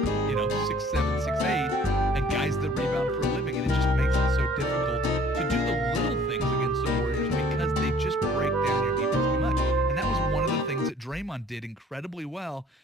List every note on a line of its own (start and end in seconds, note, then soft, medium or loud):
0.03 0.76 G#1 medium
0.03 0.27 D#3 medium
0.03 0.27 G3 medium
0.03 0.28 C4 medium
0.03 0.28 D#4 medium
0.03 0.73 G#4 medium
0.07 0.28 G#4 medium
0.35 0.98 C5 medium
0.50 0.62 D#3 medium
0.50 0.62 G3 medium
0.50 0.62 C4 medium
0.50 0.62 D#4 medium
0.50 0.62 G#4 medium
0.93 1.67 D2 medium
0.93 1.18 D3 medium
0.93 1.18 A3 medium
0.93 1.18 C4 medium
0.93 1.18 F#4 medium
0.93 1.87 A4 medium
0.93 1.26 D5 medium
0.97 1.18 A4 medium
1.27 1.41 E5 medium
1.40 1.52 D3 medium
1.40 1.52 A3 medium
1.40 1.52 C4 medium
1.40 1.52 F#4 medium
1.40 1.52 A4 medium
1.40 1.72 F#5 medium
1.69 1.86 C4 soft
1.69 1.86 F#4 soft
1.69 1.85 A4 soft
1.69 2.29 G5 medium
1.84 2.21 G1 medium
1.84 2.08 D3 medium
1.84 2.08 F3 medium
1.84 2.08 B3 medium
1.84 2.08 D4 medium
1.84 2.79 G4 medium
1.84 2.08 G4 medium
2.29 2.69 G1 medium
2.29 2.43 D3 medium
2.29 2.43 F3 medium
2.29 2.43 B3 medium
2.29 2.43 D4 medium
2.29 2.43 G4 medium
2.76 3.15 G#1 medium
2.76 2.99 D3 medium
2.76 2.99 F3 medium
2.76 2.99 B3 medium
2.76 2.99 D4 medium
2.76 2.99 G4 medium
2.76 3.10 B4 medium
3.09 3.53 G4 medium
3.21 3.60 B1 medium
3.21 3.34 D3 medium
3.21 3.34 F3 medium
3.21 3.34 B3 medium
3.21 3.35 D4 medium
3.21 3.35 G4 medium
3.53 3.69 B3 soft
3.53 3.68 D4 soft
3.53 3.68 G4 medium
3.66 4.39 C2 medium
3.66 3.90 C3 medium
3.66 3.90 G3 medium
3.66 3.91 C4 medium
3.66 3.91 D#4 medium
3.66 3.91 G4 medium
3.66 4.60 A#4 medium
4.00 4.56 C5 medium
4.13 4.25 C3 medium
4.13 4.25 G3 medium
4.13 4.25 C4 medium
4.13 4.25 D#4 medium
4.13 4.26 G4 medium
4.58 5.31 C2 medium
4.58 4.81 C3 medium
4.58 4.81 F3 medium
4.58 4.82 C4 medium
4.58 4.82 D#4 medium
4.58 5.51 A4 medium
4.58 4.82 A4 medium
4.62 5.07 D5 medium
5.03 5.15 C3 medium
5.03 5.16 F3 medium
5.03 5.16 C4 medium
5.03 5.16 D#4 medium
5.03 5.16 A4 medium
5.09 5.37 D#5 medium
5.35 5.51 C4 soft
5.35 5.50 D#4 soft
5.35 5.49 A4 medium
5.35 5.93 F5 medium
5.50 6.22 A#1 medium
5.50 5.72 D3 medium
5.50 5.72 F3 medium
5.50 5.72 A#3 medium
5.50 5.72 D4 medium
5.50 5.72 G#4 medium
5.50 5.99 A#4 medium
5.95 6.06 D3 medium
5.95 6.07 F3 medium
5.95 6.07 A#3 medium
5.95 6.07 D4 medium
5.95 6.07 G#4 medium
5.95 6.44 G#4 medium
6.40 7.12 C2 medium
6.40 6.62 C3 medium
6.40 6.62 G3 medium
6.40 6.63 A#3 medium
6.40 6.63 D#4 medium
6.40 6.63 G4 medium
6.40 6.87 G4 medium
6.86 6.97 C3 medium
6.86 6.98 G3 medium
6.86 6.98 A#3 medium
6.86 6.98 D#4 medium
6.86 6.98 G4 medium
6.86 7.16 A#4 medium
7.14 7.31 A#3 soft
7.14 7.30 D#4 soft
7.14 7.30 G4 soft
7.14 7.31 G#4 medium
7.29 8.03 D2 medium
7.29 7.53 D3 medium
7.29 7.53 A3 medium
7.29 7.54 C4 medium
7.29 7.54 F#4 medium
7.29 7.96 A4 medium
7.29 7.54 A4 medium
7.62 8.24 A4 medium
7.76 7.88 D3 medium
7.76 7.88 A3 medium
7.76 7.88 C4 medium
7.76 7.88 F#4 medium
7.76 7.88 A4 medium
8.22 8.94 G1 medium
8.22 8.44 D3 medium
8.22 8.44 F3 medium
8.22 8.44 B3 medium
8.22 8.44 D4 medium
8.22 9.15 G4 loud
8.22 8.44 G4 medium
8.22 8.53 D5 loud
8.53 9.00 B4 loud
8.66 8.78 D3 medium
8.66 8.79 F3 medium
8.66 8.78 B3 medium
8.66 8.79 D4 medium
8.66 8.79 G4 medium
8.97 9.12 B3 soft
8.97 9.12 D4 soft
8.97 9.12 G4 medium
9.01 9.15 D5 medium
9.12 9.85 C2 medium
9.12 9.34 C3 medium
9.12 9.34 G3 medium
9.12 9.34 A#3 medium
9.12 9.34 D#4 medium
9.12 9.60 D#4 medium
9.12 9.35 G4 medium
9.12 10.45 C5 medium
9.57 9.69 C3 medium
9.57 9.69 G3 medium
9.57 9.69 A#3 medium
9.57 9.69 D#4 medium
9.57 10.48 F4 medium
9.57 9.70 G4 medium
10.02 10.39 G1 medium
10.02 10.24 C3 medium
10.02 10.24 G3 medium
10.02 10.24 A#3 medium
10.02 10.24 D#4 medium
10.02 10.25 G4 medium
10.46 10.59 C3 medium
10.46 10.59 G3 medium
10.46 10.60 A#3 medium
10.46 10.60 D#4 medium
10.46 10.80 G4 medium
10.46 10.60 G4 medium
10.78 10.89 A#3 soft
10.78 10.89 D#4 medium
10.78 10.89 D#4 soft
10.78 10.89 G4 medium